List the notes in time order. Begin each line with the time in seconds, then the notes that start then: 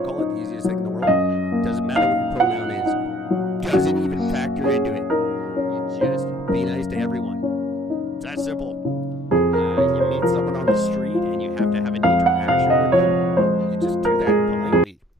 Already playing: F#2 A#3 D#4 F4 A#4 C5 C#5
0.18 D#4
0.64 F#3
1.02 F5
1.07 F#2 D#5
1.52 A#3
1.96 D#4 F5
2.40 F4 F#5
2.86 D#4
3.30 F#3
3.73 F#2 F#4
4.19 A#3
4.64 C#4 G#4
5.10 D#4 A#4
5.56 C#4
6.01 C#3 C5
6.48 F#2 A#4
6.96 A#3
7.43 C#4
7.90 D#4
8.37 C#4
8.85 C#3
9.31 F2 G#4
9.53 A#4
9.77 C3 C#5
10.00 C5
10.22 F3 A#4
10.68 G#3 C5
11.14 F4
11.59 G#3
12.03 F2 F5
12.26 F#5
12.48 C3 F5
12.70 D#5
12.92 F3 C#5
13.37 G#3 C5
13.82 F4
14.05 A#4
14.27 G#3 G#4
14.72 F2 G#4